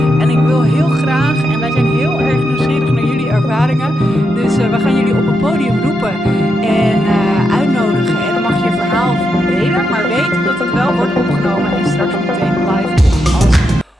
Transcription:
Already playing: D#3 A#3 C4 D4 G4 D#6
0.08 C3
0.23 D3
0.35 D#3 A#3 C4 D4 G4
0.51 G3
0.64 C3
0.79 D3
0.92 D#3
1.07 G3
1.20 C3
1.35 D3
1.48 D#3
1.63 G3
1.76 C3 D#3 A#3 C4 D4 G4
1.90 D3
2.04 D#3
2.19 D#3 G3 A#3 C4 D4 G4
2.32 C3
2.47 D3
2.59 D#3 A#3 C4 D4 G4
2.75 G3
2.89 C3
3.03 D3
3.17 G3
3.31 C3
3.44 C4
3.59 D#3
3.73 D#3
3.87 C4
4.00 C3 F3 G#3 C4 D#4 F4 G4 F5
4.15 D#3
4.29 F3
4.43 F3 G3 G#3 C4 D#4 G4
4.57 C3
4.72 D#3
4.84 F3 G#3 C4 D#4 G4
5.00 G3
5.13 C3
5.28 D#3
5.41 F3
5.56 G3
5.69 C3
5.84 D#3
5.97 F3
6.12 G3
6.24 C3 F3 G#3 C4 D#4 G4
6.40 D#3
6.53 F3
6.68 F3 G3 G#3 C4 D#4 G4
6.81 C3
6.96 D#3
7.08 F3 G#3 C4 D#4 G4
7.24 G3
7.38 C3
7.52 D#3
7.65 F3
7.80 G3
7.94 C3
8.08 D#3
8.21 G3
8.36 B3
8.48 D3 F3 G3 B3 D4 F4
8.64 F3
8.78 G3
8.92 F3 G3 B3 D4 F4
9.05 D3
9.20 F3
9.33 F3 G3 B3 D4 F4
9.48 B3
9.62 D3
9.77 F3
9.90 G3
10.04 B3
10.17 D3
10.32 F3
10.46 G3
10.61 B3
10.73 D3 F3 G3 B3 D4 F4
10.88 F3
11.01 G3
11.16 F3 G3 B3 D4 F4
11.29 D3
11.44 F3
11.57 F3 G3 B3 D4 F4
11.72 B3
11.86 D3
12.01 F3
12.14 G3
12.29 B3
12.41 D3 F3 G3 B3 D4 F4
12.56 F3 G3 B3 D4 F4
12.70 G3
12.85 B3
12.98 D#2 D3 D#3 C4 C5, kick, closed hi-hat, crash, impact, cabasa
13.13 D#3, closed hi-hat, cabasa
13.26 F3, open hi-hat, high woodblock
13.40 A#1 D#3 G3 A#3 D4 F4, closed hi-hat, high conga, cabasa
13.54 D3, kick, clap, closed hi-hat, cabasa
13.69 D#3, closed hi-hat, high conga, cabasa

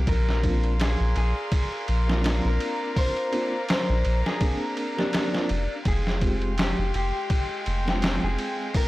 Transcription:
Already playing: F5
0.07 A#1 A#4 D5 C6, kick, ride
0.29 snare
0.43 A#3 C4 D4 F4, kick, ride
0.64 ride
0.80 G#4, snare, ride
1.00 A#1
1.16 A#1 G#4, ride
1.52 kick, ride
1.88 A#1, ride
2.07 A#3 C4 D4 F4, snare
2.24 snare, ride
2.45 A#1 A#4
2.60 ride
2.96 C5 A#5, kick, open hi-hat
3.17 ride
3.32 A#3 C4 D4 F4, ride
3.69 C5, snare, ride
3.89 A#1
4.05 A#1, ride
4.26 G#4, snare
4.40 A#3 C4 D4 G#4, kick, ride
4.77 ride
4.96 A#3 C4 D4 G4, snare
5.13 snare, ride
5.32 A#3 C4 D4 F4, snare
5.49 F1, ride
5.85 F1 G#3 G#4 G5 C6, kick, ride
6.07 snare
6.21 G#3 C4 F4 G4, kick, ride
6.42 ride
6.58 G4, snare, ride
6.78 F1
6.94 F1 G4, ride
7.30 kick, ride
7.66 F1, ride
7.85 G#3 C4 F4 G5, snare
8.02 snare, ride
8.23 F1 G#4
8.38 ride
8.74 A#4 D6, kick, open hi-hat

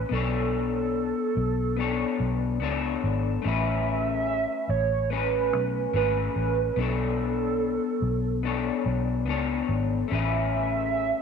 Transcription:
Already playing: C#4 G#4 B4
0.09 B1 B3 D4 A4
0.13 A4 C#5
1.37 B1
1.77 B3 D4 A4
1.81 C#5
2.20 B1
2.60 C#2 B3 D4 A4
2.64 C#5
3.04 G#1
3.42 A1 A3 C#4
3.46 G#4 B4 E5
4.69 A1 C#5
5.10 A3 C#4 G#4 B4
5.53 B1
5.93 G#1 A3 C#4 G#4 B4
6.36 A1
6.76 B1 B3 D4 A4
6.82 C#5
8.02 B1
8.43 B3 D4 A4 C#5
8.86 B1
9.26 C#2 B3 D4 A4
9.30 C#5
9.69 G#1
10.08 A1 A3 C#4
10.13 G#4 B4 E5

